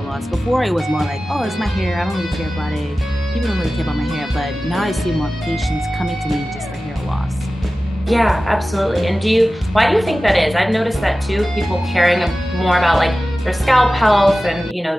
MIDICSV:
0, 0, Header, 1, 7, 480
1, 0, Start_track
1, 0, Tempo, 662983
1, 245, Time_signature, 4, 2, 24, 8
1, 10649, End_track
2, 0, Start_track
2, 0, Title_t, "Lead electric guitar"
2, 0, Program_c, 0, 29
2, 580, Note_on_c, 0, 78, 86
2, 736, Note_off_c, 0, 78, 0
2, 746, Note_on_c, 0, 80, 94
2, 1033, Note_off_c, 0, 80, 0
2, 1060, Note_on_c, 0, 71, 81
2, 1215, Note_off_c, 0, 71, 0
2, 1218, Note_on_c, 0, 72, 93
2, 1509, Note_off_c, 0, 72, 0
2, 1552, Note_on_c, 0, 71, 67
2, 1988, Note_off_c, 0, 71, 0
2, 2180, Note_on_c, 0, 73, 84
2, 2494, Note_on_c, 0, 71, 82
2, 2500, Note_off_c, 0, 73, 0
2, 2972, Note_off_c, 0, 71, 0
2, 2980, Note_on_c, 0, 71, 78
2, 3134, Note_off_c, 0, 71, 0
2, 3136, Note_on_c, 0, 73, 85
2, 3427, Note_off_c, 0, 73, 0
2, 3451, Note_on_c, 0, 75, 84
2, 3897, Note_off_c, 0, 75, 0
2, 3924, Note_on_c, 0, 77, 90
2, 4072, Note_off_c, 0, 77, 0
2, 4075, Note_on_c, 0, 78, 96
2, 4849, Note_off_c, 0, 78, 0
2, 8276, Note_on_c, 0, 77, 97
2, 8419, Note_off_c, 0, 77, 0
2, 8421, Note_on_c, 0, 80, 94
2, 8740, Note_on_c, 0, 71, 85
2, 8744, Note_off_c, 0, 80, 0
2, 8882, Note_off_c, 0, 71, 0
2, 8892, Note_on_c, 0, 73, 93
2, 9212, Note_on_c, 0, 71, 68
2, 9220, Note_off_c, 0, 73, 0
2, 9531, Note_off_c, 0, 71, 0
2, 9531, Note_on_c, 0, 70, 68
2, 9662, Note_off_c, 0, 70, 0
2, 9869, Note_on_c, 0, 72, 81
2, 10189, Note_off_c, 0, 72, 0
2, 10195, Note_on_c, 0, 71, 77
2, 10346, Note_off_c, 0, 71, 0
2, 10356, Note_on_c, 0, 71, 79
2, 10649, Note_off_c, 0, 71, 0
2, 10649, End_track
3, 0, Start_track
3, 0, Title_t, "Honky-tonk piano"
3, 0, Program_c, 1, 3
3, 1039, Note_on_c, 1, 56, 73
3, 1040, Note_on_c, 1, 60, 62
3, 1040, Note_on_c, 1, 63, 61
3, 1041, Note_on_c, 1, 66, 63
3, 1044, Note_on_c, 1, 68, 75
3, 1184, Note_off_c, 1, 56, 0
3, 1185, Note_off_c, 1, 60, 0
3, 1185, Note_off_c, 1, 63, 0
3, 1186, Note_off_c, 1, 66, 0
3, 1187, Note_off_c, 1, 68, 0
3, 3432, Note_on_c, 1, 59, 68
3, 3435, Note_on_c, 1, 61, 62
3, 3436, Note_on_c, 1, 63, 68
3, 3438, Note_on_c, 1, 65, 67
3, 3440, Note_on_c, 1, 68, 73
3, 3579, Note_off_c, 1, 59, 0
3, 3581, Note_off_c, 1, 61, 0
3, 3581, Note_off_c, 1, 63, 0
3, 3583, Note_off_c, 1, 65, 0
3, 3584, Note_off_c, 1, 68, 0
3, 5840, Note_on_c, 1, 58, 69
3, 5840, Note_on_c, 1, 60, 66
3, 5844, Note_on_c, 1, 66, 60
3, 5845, Note_on_c, 1, 63, 65
3, 5847, Note_on_c, 1, 68, 73
3, 6449, Note_off_c, 1, 58, 0
3, 6449, Note_off_c, 1, 60, 0
3, 6450, Note_off_c, 1, 66, 0
3, 6451, Note_off_c, 1, 63, 0
3, 6452, Note_off_c, 1, 68, 0
3, 7283, Note_on_c, 1, 58, 77
3, 7283, Note_on_c, 1, 60, 69
3, 7286, Note_on_c, 1, 63, 63
3, 7288, Note_on_c, 1, 66, 65
3, 7288, Note_on_c, 1, 68, 77
3, 7426, Note_off_c, 1, 60, 0
3, 7427, Note_off_c, 1, 58, 0
3, 7428, Note_off_c, 1, 63, 0
3, 7429, Note_off_c, 1, 66, 0
3, 7429, Note_off_c, 1, 68, 0
3, 7928, Note_on_c, 1, 59, 71
3, 7929, Note_on_c, 1, 61, 62
3, 7929, Note_on_c, 1, 63, 61
3, 7932, Note_on_c, 1, 65, 61
3, 7932, Note_on_c, 1, 68, 71
3, 8664, Note_off_c, 1, 59, 0
3, 8664, Note_off_c, 1, 61, 0
3, 8664, Note_off_c, 1, 63, 0
3, 8666, Note_off_c, 1, 65, 0
3, 8666, Note_off_c, 1, 68, 0
3, 9850, Note_on_c, 1, 56, 64
3, 9851, Note_on_c, 1, 60, 61
3, 9852, Note_on_c, 1, 63, 61
3, 9853, Note_on_c, 1, 68, 72
3, 9854, Note_on_c, 1, 66, 60
3, 10587, Note_off_c, 1, 56, 0
3, 10588, Note_off_c, 1, 60, 0
3, 10588, Note_off_c, 1, 63, 0
3, 10589, Note_off_c, 1, 66, 0
3, 10589, Note_off_c, 1, 68, 0
3, 10649, End_track
4, 0, Start_track
4, 0, Title_t, "Overdriven electric guitar"
4, 0, Program_c, 2, 29
4, 86, Note_on_c, 2, 51, 63
4, 88, Note_on_c, 2, 58, 78
4, 229, Note_off_c, 2, 51, 0
4, 230, Note_off_c, 2, 58, 0
4, 244, Note_on_c, 2, 44, 79
4, 248, Note_on_c, 2, 51, 85
4, 532, Note_off_c, 2, 44, 0
4, 534, Note_off_c, 2, 51, 0
4, 563, Note_on_c, 2, 44, 72
4, 564, Note_on_c, 2, 51, 74
4, 707, Note_off_c, 2, 44, 0
4, 707, Note_off_c, 2, 51, 0
4, 727, Note_on_c, 2, 44, 74
4, 731, Note_on_c, 2, 53, 90
4, 1013, Note_off_c, 2, 44, 0
4, 1015, Note_off_c, 2, 53, 0
4, 1043, Note_on_c, 2, 44, 67
4, 1048, Note_on_c, 2, 51, 81
4, 1186, Note_off_c, 2, 44, 0
4, 1189, Note_off_c, 2, 51, 0
4, 1201, Note_on_c, 2, 44, 74
4, 1206, Note_on_c, 2, 54, 88
4, 1490, Note_off_c, 2, 44, 0
4, 1493, Note_off_c, 2, 54, 0
4, 1525, Note_on_c, 2, 44, 77
4, 1529, Note_on_c, 2, 54, 81
4, 1667, Note_off_c, 2, 44, 0
4, 1669, Note_off_c, 2, 54, 0
4, 1684, Note_on_c, 2, 44, 77
4, 1687, Note_on_c, 2, 54, 86
4, 1971, Note_off_c, 2, 44, 0
4, 1972, Note_off_c, 2, 54, 0
4, 2005, Note_on_c, 2, 44, 59
4, 2008, Note_on_c, 2, 51, 70
4, 2146, Note_off_c, 2, 44, 0
4, 2148, Note_off_c, 2, 51, 0
4, 2160, Note_on_c, 2, 49, 79
4, 2166, Note_on_c, 2, 56, 97
4, 2449, Note_off_c, 2, 49, 0
4, 2452, Note_off_c, 2, 56, 0
4, 2479, Note_on_c, 2, 49, 71
4, 2483, Note_on_c, 2, 56, 74
4, 2623, Note_off_c, 2, 49, 0
4, 2626, Note_off_c, 2, 56, 0
4, 2641, Note_on_c, 2, 49, 78
4, 2646, Note_on_c, 2, 58, 99
4, 2929, Note_off_c, 2, 49, 0
4, 2931, Note_off_c, 2, 58, 0
4, 2961, Note_on_c, 2, 49, 66
4, 2963, Note_on_c, 2, 56, 76
4, 3104, Note_off_c, 2, 49, 0
4, 3105, Note_off_c, 2, 56, 0
4, 3118, Note_on_c, 2, 49, 87
4, 3122, Note_on_c, 2, 59, 93
4, 3408, Note_off_c, 2, 49, 0
4, 3410, Note_off_c, 2, 59, 0
4, 3438, Note_on_c, 2, 49, 75
4, 3442, Note_on_c, 2, 59, 88
4, 3583, Note_off_c, 2, 49, 0
4, 3585, Note_off_c, 2, 59, 0
4, 3599, Note_on_c, 2, 49, 74
4, 3601, Note_on_c, 2, 59, 84
4, 3888, Note_off_c, 2, 49, 0
4, 3889, Note_off_c, 2, 59, 0
4, 3920, Note_on_c, 2, 49, 56
4, 3925, Note_on_c, 2, 56, 78
4, 4063, Note_off_c, 2, 49, 0
4, 4066, Note_off_c, 2, 56, 0
4, 4079, Note_on_c, 2, 44, 69
4, 4081, Note_on_c, 2, 51, 81
4, 4368, Note_off_c, 2, 44, 0
4, 4369, Note_off_c, 2, 51, 0
4, 4402, Note_on_c, 2, 44, 70
4, 4405, Note_on_c, 2, 51, 75
4, 4544, Note_off_c, 2, 44, 0
4, 4546, Note_off_c, 2, 51, 0
4, 4561, Note_on_c, 2, 44, 85
4, 4566, Note_on_c, 2, 53, 88
4, 4849, Note_off_c, 2, 44, 0
4, 4851, Note_off_c, 2, 53, 0
4, 4880, Note_on_c, 2, 44, 72
4, 4883, Note_on_c, 2, 51, 76
4, 5023, Note_off_c, 2, 44, 0
4, 5025, Note_off_c, 2, 51, 0
4, 5041, Note_on_c, 2, 44, 81
4, 5044, Note_on_c, 2, 54, 84
4, 5329, Note_off_c, 2, 44, 0
4, 5331, Note_off_c, 2, 54, 0
4, 5359, Note_on_c, 2, 44, 77
4, 5364, Note_on_c, 2, 54, 85
4, 5503, Note_off_c, 2, 44, 0
4, 5506, Note_off_c, 2, 54, 0
4, 5517, Note_on_c, 2, 44, 70
4, 5520, Note_on_c, 2, 54, 86
4, 5807, Note_off_c, 2, 44, 0
4, 5809, Note_off_c, 2, 54, 0
4, 5839, Note_on_c, 2, 44, 61
4, 5841, Note_on_c, 2, 51, 71
4, 5984, Note_off_c, 2, 44, 0
4, 5984, Note_off_c, 2, 51, 0
4, 6002, Note_on_c, 2, 44, 73
4, 6005, Note_on_c, 2, 51, 86
4, 6290, Note_off_c, 2, 44, 0
4, 6292, Note_off_c, 2, 51, 0
4, 6331, Note_on_c, 2, 44, 70
4, 6333, Note_on_c, 2, 51, 77
4, 6470, Note_off_c, 2, 44, 0
4, 6471, Note_off_c, 2, 51, 0
4, 6488, Note_on_c, 2, 44, 74
4, 6491, Note_on_c, 2, 53, 94
4, 6774, Note_off_c, 2, 44, 0
4, 6775, Note_off_c, 2, 53, 0
4, 6805, Note_on_c, 2, 44, 66
4, 6811, Note_on_c, 2, 51, 68
4, 6947, Note_off_c, 2, 44, 0
4, 6950, Note_off_c, 2, 51, 0
4, 6969, Note_on_c, 2, 44, 83
4, 6973, Note_on_c, 2, 54, 79
4, 7255, Note_off_c, 2, 44, 0
4, 7256, Note_off_c, 2, 54, 0
4, 7288, Note_on_c, 2, 44, 77
4, 7294, Note_on_c, 2, 54, 89
4, 7429, Note_off_c, 2, 44, 0
4, 7432, Note_off_c, 2, 54, 0
4, 7450, Note_on_c, 2, 44, 75
4, 7452, Note_on_c, 2, 54, 83
4, 7735, Note_off_c, 2, 44, 0
4, 7737, Note_off_c, 2, 54, 0
4, 7767, Note_on_c, 2, 44, 68
4, 7771, Note_on_c, 2, 51, 73
4, 7909, Note_off_c, 2, 44, 0
4, 7911, Note_off_c, 2, 51, 0
4, 7928, Note_on_c, 2, 49, 73
4, 7932, Note_on_c, 2, 56, 81
4, 8215, Note_off_c, 2, 49, 0
4, 8217, Note_off_c, 2, 56, 0
4, 8244, Note_on_c, 2, 49, 66
4, 8251, Note_on_c, 2, 56, 78
4, 8388, Note_off_c, 2, 49, 0
4, 8391, Note_off_c, 2, 56, 0
4, 8407, Note_on_c, 2, 49, 75
4, 8409, Note_on_c, 2, 58, 81
4, 8695, Note_off_c, 2, 49, 0
4, 8696, Note_off_c, 2, 58, 0
4, 8729, Note_on_c, 2, 49, 70
4, 8733, Note_on_c, 2, 56, 70
4, 8871, Note_off_c, 2, 49, 0
4, 8873, Note_off_c, 2, 56, 0
4, 8893, Note_on_c, 2, 49, 74
4, 8896, Note_on_c, 2, 59, 83
4, 9179, Note_off_c, 2, 49, 0
4, 9180, Note_off_c, 2, 59, 0
4, 9215, Note_on_c, 2, 49, 79
4, 9218, Note_on_c, 2, 59, 85
4, 9355, Note_off_c, 2, 49, 0
4, 9356, Note_off_c, 2, 59, 0
4, 9374, Note_on_c, 2, 49, 72
4, 9378, Note_on_c, 2, 59, 83
4, 9660, Note_off_c, 2, 49, 0
4, 9662, Note_off_c, 2, 59, 0
4, 9695, Note_on_c, 2, 49, 59
4, 9700, Note_on_c, 2, 56, 80
4, 9835, Note_off_c, 2, 49, 0
4, 9838, Note_off_c, 2, 56, 0
4, 9851, Note_on_c, 2, 44, 79
4, 9855, Note_on_c, 2, 51, 86
4, 10139, Note_off_c, 2, 44, 0
4, 10141, Note_off_c, 2, 51, 0
4, 10169, Note_on_c, 2, 44, 70
4, 10173, Note_on_c, 2, 51, 80
4, 10313, Note_off_c, 2, 44, 0
4, 10315, Note_off_c, 2, 51, 0
4, 10330, Note_on_c, 2, 44, 83
4, 10336, Note_on_c, 2, 53, 90
4, 10619, Note_off_c, 2, 44, 0
4, 10622, Note_off_c, 2, 53, 0
4, 10649, End_track
5, 0, Start_track
5, 0, Title_t, "Fingered electric bass"
5, 0, Program_c, 3, 33
5, 0, Note_on_c, 3, 43, 105
5, 230, Note_off_c, 3, 43, 0
5, 240, Note_on_c, 3, 44, 77
5, 707, Note_off_c, 3, 44, 0
5, 720, Note_on_c, 3, 42, 82
5, 1186, Note_off_c, 3, 42, 0
5, 1197, Note_on_c, 3, 41, 74
5, 1664, Note_off_c, 3, 41, 0
5, 1678, Note_on_c, 3, 39, 93
5, 2145, Note_off_c, 3, 39, 0
5, 2157, Note_on_c, 3, 37, 84
5, 2624, Note_off_c, 3, 37, 0
5, 2638, Note_on_c, 3, 35, 89
5, 2937, Note_off_c, 3, 35, 0
5, 3114, Note_on_c, 3, 34, 78
5, 3582, Note_off_c, 3, 34, 0
5, 3594, Note_on_c, 3, 33, 97
5, 4062, Note_off_c, 3, 33, 0
5, 4076, Note_on_c, 3, 32, 78
5, 4543, Note_off_c, 3, 32, 0
5, 4559, Note_on_c, 3, 34, 89
5, 5025, Note_off_c, 3, 34, 0
5, 5035, Note_on_c, 3, 36, 81
5, 5503, Note_off_c, 3, 36, 0
5, 5523, Note_on_c, 3, 37, 92
5, 5987, Note_off_c, 3, 37, 0
5, 6002, Note_on_c, 3, 39, 79
5, 6467, Note_off_c, 3, 39, 0
5, 6482, Note_on_c, 3, 41, 88
5, 6780, Note_off_c, 3, 41, 0
5, 6962, Note_on_c, 3, 42, 80
5, 7428, Note_off_c, 3, 42, 0
5, 7440, Note_on_c, 3, 44, 90
5, 7908, Note_off_c, 3, 44, 0
5, 7921, Note_on_c, 3, 37, 83
5, 8389, Note_off_c, 3, 37, 0
5, 8402, Note_on_c, 3, 41, 86
5, 8870, Note_off_c, 3, 41, 0
5, 8884, Note_on_c, 3, 39, 78
5, 9352, Note_off_c, 3, 39, 0
5, 9368, Note_on_c, 3, 37, 91
5, 9834, Note_off_c, 3, 37, 0
5, 9847, Note_on_c, 3, 36, 78
5, 10314, Note_off_c, 3, 36, 0
5, 10330, Note_on_c, 3, 34, 92
5, 10649, Note_off_c, 3, 34, 0
5, 10649, End_track
6, 0, Start_track
6, 0, Title_t, "Muted fingered electric bass strokes"
6, 6804, Note_on_c, 9, 29, 35
6, 6877, Note_off_c, 9, 29, 0
6, 10649, End_track
7, 0, Start_track
7, 0, Title_t, "Drums"
7, 83, Note_on_c, 9, 43, 85
7, 155, Note_off_c, 9, 43, 0
7, 241, Note_on_c, 9, 36, 106
7, 242, Note_on_c, 9, 42, 85
7, 314, Note_off_c, 9, 36, 0
7, 314, Note_off_c, 9, 42, 0
7, 564, Note_on_c, 9, 42, 61
7, 573, Note_on_c, 9, 38, 32
7, 636, Note_off_c, 9, 42, 0
7, 646, Note_off_c, 9, 38, 0
7, 720, Note_on_c, 9, 42, 84
7, 729, Note_on_c, 9, 38, 110
7, 792, Note_off_c, 9, 42, 0
7, 802, Note_off_c, 9, 38, 0
7, 1041, Note_on_c, 9, 42, 60
7, 1113, Note_off_c, 9, 42, 0
7, 1198, Note_on_c, 9, 36, 100
7, 1200, Note_on_c, 9, 42, 75
7, 1270, Note_off_c, 9, 36, 0
7, 1272, Note_off_c, 9, 42, 0
7, 1520, Note_on_c, 9, 42, 62
7, 1592, Note_off_c, 9, 42, 0
7, 1677, Note_on_c, 9, 36, 68
7, 1678, Note_on_c, 9, 42, 82
7, 1687, Note_on_c, 9, 38, 102
7, 1750, Note_off_c, 9, 36, 0
7, 1750, Note_off_c, 9, 42, 0
7, 1760, Note_off_c, 9, 38, 0
7, 1999, Note_on_c, 9, 42, 62
7, 2071, Note_off_c, 9, 42, 0
7, 2156, Note_on_c, 9, 36, 108
7, 2157, Note_on_c, 9, 42, 79
7, 2228, Note_off_c, 9, 36, 0
7, 2230, Note_off_c, 9, 42, 0
7, 2480, Note_on_c, 9, 42, 58
7, 2489, Note_on_c, 9, 38, 31
7, 2552, Note_off_c, 9, 42, 0
7, 2562, Note_off_c, 9, 38, 0
7, 2636, Note_on_c, 9, 42, 78
7, 2646, Note_on_c, 9, 38, 103
7, 2709, Note_off_c, 9, 42, 0
7, 2718, Note_off_c, 9, 38, 0
7, 2958, Note_on_c, 9, 42, 56
7, 3030, Note_off_c, 9, 42, 0
7, 3115, Note_on_c, 9, 36, 102
7, 3117, Note_on_c, 9, 42, 75
7, 3188, Note_off_c, 9, 36, 0
7, 3190, Note_off_c, 9, 42, 0
7, 3438, Note_on_c, 9, 42, 58
7, 3511, Note_off_c, 9, 42, 0
7, 3595, Note_on_c, 9, 36, 75
7, 3597, Note_on_c, 9, 42, 79
7, 3607, Note_on_c, 9, 38, 96
7, 3667, Note_off_c, 9, 36, 0
7, 3670, Note_off_c, 9, 42, 0
7, 3679, Note_off_c, 9, 38, 0
7, 3917, Note_on_c, 9, 42, 56
7, 3989, Note_off_c, 9, 42, 0
7, 4075, Note_on_c, 9, 36, 111
7, 4075, Note_on_c, 9, 42, 80
7, 4147, Note_off_c, 9, 36, 0
7, 4147, Note_off_c, 9, 42, 0
7, 4397, Note_on_c, 9, 42, 59
7, 4469, Note_off_c, 9, 42, 0
7, 4557, Note_on_c, 9, 42, 81
7, 4566, Note_on_c, 9, 38, 105
7, 4629, Note_off_c, 9, 42, 0
7, 4639, Note_off_c, 9, 38, 0
7, 4880, Note_on_c, 9, 42, 59
7, 4952, Note_off_c, 9, 42, 0
7, 5038, Note_on_c, 9, 36, 100
7, 5042, Note_on_c, 9, 42, 81
7, 5110, Note_off_c, 9, 36, 0
7, 5114, Note_off_c, 9, 42, 0
7, 5364, Note_on_c, 9, 42, 63
7, 5437, Note_off_c, 9, 42, 0
7, 5520, Note_on_c, 9, 36, 68
7, 5525, Note_on_c, 9, 42, 79
7, 5535, Note_on_c, 9, 38, 100
7, 5592, Note_off_c, 9, 36, 0
7, 5598, Note_off_c, 9, 42, 0
7, 5607, Note_off_c, 9, 38, 0
7, 5845, Note_on_c, 9, 42, 59
7, 5917, Note_off_c, 9, 42, 0
7, 6001, Note_on_c, 9, 36, 103
7, 6005, Note_on_c, 9, 42, 83
7, 6073, Note_off_c, 9, 36, 0
7, 6077, Note_off_c, 9, 42, 0
7, 6324, Note_on_c, 9, 42, 64
7, 6397, Note_off_c, 9, 42, 0
7, 6482, Note_on_c, 9, 42, 82
7, 6491, Note_on_c, 9, 38, 111
7, 6554, Note_off_c, 9, 42, 0
7, 6563, Note_off_c, 9, 38, 0
7, 6804, Note_on_c, 9, 42, 57
7, 6877, Note_off_c, 9, 42, 0
7, 6960, Note_on_c, 9, 42, 78
7, 6961, Note_on_c, 9, 36, 101
7, 7032, Note_off_c, 9, 42, 0
7, 7033, Note_off_c, 9, 36, 0
7, 7284, Note_on_c, 9, 42, 57
7, 7356, Note_off_c, 9, 42, 0
7, 7442, Note_on_c, 9, 36, 76
7, 7443, Note_on_c, 9, 42, 70
7, 7452, Note_on_c, 9, 38, 101
7, 7515, Note_off_c, 9, 36, 0
7, 7515, Note_off_c, 9, 42, 0
7, 7525, Note_off_c, 9, 38, 0
7, 7762, Note_on_c, 9, 42, 53
7, 7835, Note_off_c, 9, 42, 0
7, 7920, Note_on_c, 9, 42, 81
7, 7923, Note_on_c, 9, 36, 104
7, 7992, Note_off_c, 9, 42, 0
7, 7995, Note_off_c, 9, 36, 0
7, 8245, Note_on_c, 9, 42, 57
7, 8254, Note_on_c, 9, 38, 32
7, 8317, Note_off_c, 9, 42, 0
7, 8327, Note_off_c, 9, 38, 0
7, 8401, Note_on_c, 9, 42, 79
7, 8410, Note_on_c, 9, 38, 95
7, 8473, Note_off_c, 9, 42, 0
7, 8482, Note_off_c, 9, 38, 0
7, 8722, Note_on_c, 9, 42, 54
7, 8795, Note_off_c, 9, 42, 0
7, 8881, Note_on_c, 9, 42, 82
7, 8884, Note_on_c, 9, 36, 102
7, 8954, Note_off_c, 9, 42, 0
7, 8957, Note_off_c, 9, 36, 0
7, 9205, Note_on_c, 9, 42, 59
7, 9278, Note_off_c, 9, 42, 0
7, 9367, Note_on_c, 9, 36, 78
7, 9368, Note_on_c, 9, 42, 81
7, 9377, Note_on_c, 9, 38, 101
7, 9439, Note_off_c, 9, 36, 0
7, 9440, Note_off_c, 9, 42, 0
7, 9450, Note_off_c, 9, 38, 0
7, 9691, Note_on_c, 9, 42, 59
7, 9763, Note_off_c, 9, 42, 0
7, 9848, Note_on_c, 9, 36, 111
7, 9848, Note_on_c, 9, 42, 88
7, 9921, Note_off_c, 9, 36, 0
7, 9921, Note_off_c, 9, 42, 0
7, 10172, Note_on_c, 9, 42, 61
7, 10244, Note_off_c, 9, 42, 0
7, 10333, Note_on_c, 9, 42, 88
7, 10343, Note_on_c, 9, 38, 102
7, 10406, Note_off_c, 9, 42, 0
7, 10415, Note_off_c, 9, 38, 0
7, 10649, End_track
0, 0, End_of_file